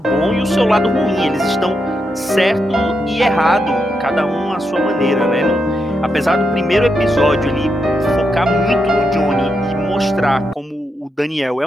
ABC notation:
X:1
M:12/8
L:1/16
Q:3/8=46
K:Cm
V:1 name="Grand piano"
[Ec]2 [Fd] [Af] [Ge] [Bg] [Af]4 [Ge]2 [=Bf]2 [Bg] [ca] [Bg]2 [Fd]3 [Ec] [CA] [DB] | [Ec]4 [Af]2 [Ae] [Fd] [Ec]3 [Ge] [Gd]2 [Af] [Ge] [Af]2 [=Bg]2 z4 |]
V:2 name="Grand piano" clef=bass
C,, G,, G, C E C G, C E C G, G,, D,, D, G, =B, D B, G, B, D B, G, D, | E,, E, G, C G, C A,,, E,, E, C E C =B,,, =B,, G, B,, D G, B,, G, D G, B,, G, |]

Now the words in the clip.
bom e o seu lado ruim. Eles estão certo e errado, cada um à sua maneira, né? Não, apesar do primeiro episódio ele focar muito no Johnny e mostrar como o Daniel é